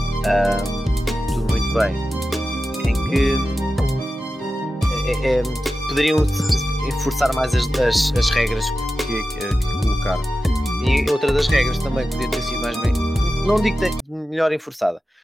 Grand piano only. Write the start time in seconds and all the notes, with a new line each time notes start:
Already playing: D#3 G3 A#3 D#4 D#5
0.03 G3
0.24 A#3
0.45 D#4
0.66 D#5
0.87 D#4
1.08 A#3
1.29 G3
1.49 C3
1.70 D#3
1.91 G3
2.12 C4
2.33 D#4
2.53 C4
2.74 G3
2.95 D#3
3.16 C3
3.36 D#3
3.57 G3
3.78 C4
3.99 D#4
4.20 C4
4.41 G3
4.62 D#3
11.49 D#3
11.70 G3
11.91 A#3
12.12 D#4
12.32 D#5
12.53 D#4
12.74 A#3
12.95 G3
13.16 D#3
13.37 G3
13.57 A#3
13.78 D#4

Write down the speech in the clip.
Ahm, tudo muito bem. Em que é- é- poderiam se- enforçar mais as, as, as regras que, que, que colocaram. E outra das regras também que podiam ter sido mais bem, não digo tem- melhor enforçada,